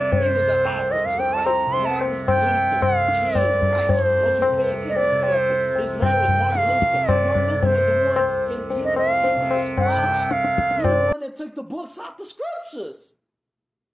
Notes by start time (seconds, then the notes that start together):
Already playing: C2 F2 C3 D5
0.12 C#5, tabla tin, tabla ge
0.27 C5
0.41 C2
0.65 tabla na
0.91 D#5
1.05 F2 F5
1.19 G5, tabla tin
1.33 A5
1.45 A#5, tabla na
1.66 C3
1.73 C6, tabla tin
1.86 A5
2.01 tabla na
2.27 C3 G5, tabla na, tabla ge
2.82 F5, tabla na, tabla ge
2.88 C2
3.08 tabla te
3.35 D5, tabla na, tabla ge
3.51 F2
3.62 tabla ge
3.89 F2 C#5, tabla tin, tabla ge
4.05 C5
4.42 tabla na
4.50 C3
4.89 D#5
4.96 D5, tabla tin
5.12 C3
5.23 C#5, tabla na
5.38 C5
5.50 tabla tin
5.72 C2, tabla na
6.02 G5, tabla na, tabla ge
6.28 tabla ge
6.33 F2
6.55 F5, tabla te
6.69 tabla te
6.82 tabla ke
6.93 C3, tabla te
7.09 D5, tabla na, tabla ge
7.35 tabla ge
7.53 C3
7.63 C5, tabla tin, tabla ge
8.14 C2, tabla na
8.70 F2, tabla tin
8.85 D#5
8.96 F5, tabla na
9.24 tabla tin
9.36 C3
9.51 tabla na
9.78 F#5, tabla na, tabla ge
9.90 G5
9.96 C3
10.04 tabla te
10.31 F5, tabla te
10.44 tabla te
10.58 C2, tabla ke
10.71 tabla te
10.84 D5, tabla na, tabla ge